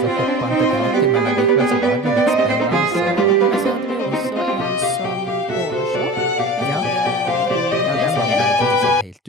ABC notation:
X:1
M:2/4
L:1/16
Q:1/4=134
K:Cm
V:1 name="Violin"
g c' g c' g c' g c' | g z d g =B d g B | g z f g c e g c | f z c f =B d f B |
e z c e G c e G | e2 f2 g2 f2 | =e2 c2 d2 ^f2 | f2 g2 a2 g2 |
f2 d2 e2 f2 | g2 a2 g2 a2 |]
V:2 name="Violin"
c e c e c e c e | d z =B d G B d G | d z =B d E G c E | c z A c F G =B F |
c z G c E2 F2 | z4 G4 | =A8 | d8 |
c4 e4 | d4 =B4 |]
V:3 name="Viola"
C4 C4 | =B, z B, B, B, B, B, B, | =B, z B, B, C C C C | F, z F, F, G, G, G, G, |
C z C C C C C C | G2 G2 G2 G2 | ^F2 F2 F2 F2 | G2 G2 G2 G2 |
G2 G2 G2 G2 | G2 G2 G2 G2 |]
V:4 name="Cello" clef=bass
F2 D2 E2 F2 | G2 A2 G2 A2 | =B2 d2 e2 c2 | A2 F2 G3 D |
C6 z2 | C,2 C,2 C,2 C,2 | C,2 C,2 C,2 C,2 | =B,,2 B,,2 B,,2 B,,2 |
C,2 C,2 C,2 C,2 | =B,,2 B,,2 B,,2 B,,2 |]